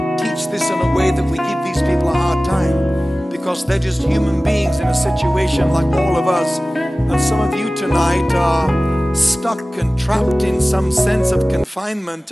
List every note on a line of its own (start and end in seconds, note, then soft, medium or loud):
0.00 0.91 C#3 medium
0.00 0.97 E3 medium
0.00 0.93 B3 medium
0.00 0.22 F#4 medium
0.00 0.95 D#5 medium
0.22 0.32 D#4 medium
0.61 0.95 E4 loud
0.83 0.95 B1 medium
0.93 1.71 C#3 medium
0.93 1.73 B3 medium
0.97 1.31 C#2 medium
0.97 1.74 D#4 medium
0.97 1.10 F#4 medium
0.97 1.75 F5 medium
1.39 1.73 F4 medium
1.74 2.08 C#2 loud
1.74 2.50 B3 medium
1.74 2.51 C#4 medium
1.74 2.11 D#4 medium
1.78 2.53 D#4 medium
1.78 1.85 E4 medium
1.87 2.57 F4 medium
2.13 2.46 C2 loud
2.13 2.53 F4 loud
2.46 3.99 F#3 medium
2.51 3.18 C#2 loud
2.51 4.02 B3 medium
2.51 3.63 C#4 medium
2.58 2.62 D#4 medium
2.65 4.08 E4 medium
3.68 4.00 B1 medium
3.99 5.52 C#4 medium
4.04 4.39 C#2 medium
4.04 5.55 B3 medium
4.08 5.57 D#4 medium
4.12 5.59 E4 medium
4.44 4.77 C#2 medium
4.44 4.67 D#5 medium
4.66 4.80 E5 medium
4.82 5.16 B1 medium
4.82 5.04 F#5 medium
5.05 5.19 G#5 medium
5.22 5.54 C2 medium
5.22 5.56 A#5 medium
5.53 7.06 C#3 medium
5.57 6.13 C#2 medium
5.57 7.08 B3 medium
5.57 7.10 D#5 medium
5.66 7.13 E3 medium
5.93 5.97 G#4 medium
5.98 6.37 F#4 medium
6.36 6.71 D#4 medium
6.76 6.86 E4 medium
6.99 7.11 B1 medium
7.11 7.46 C#2 medium
7.11 7.88 C#3 medium
7.11 7.87 B3 soft
7.11 7.52 F#4 medium
7.15 7.89 D#4 medium
7.15 7.22 E4 medium
7.23 7.95 F5 medium
7.53 7.91 G#4 medium
7.87 8.23 C#2 medium
7.87 8.65 B3 medium
7.87 8.65 C#4 medium
7.91 8.67 D#4 medium
7.91 8.68 F4 medium
7.91 8.30 B4 medium
8.28 8.61 C2 medium
8.28 8.68 A#4 loud
8.60 10.14 F#3 medium
8.67 9.33 C#2 loud
8.67 10.17 B3 medium
8.67 9.78 G#4 medium
8.73 10.20 E4 medium
9.82 10.21 B1 medium
10.14 11.64 G#3 medium
10.21 10.54 C#2 loud
10.21 10.96 B3 medium
10.27 10.97 F#4 medium
10.59 10.92 C#2 medium
10.97 11.31 B1 medium
10.97 11.20 F#4 medium
10.97 11.20 D#5 medium
11.20 11.34 C#5 medium
11.35 11.64 C2 medium
11.35 11.58 C#4 medium
11.35 11.58 A#4 medium
11.60 11.64 B3 medium
11.60 11.64 G#4 medium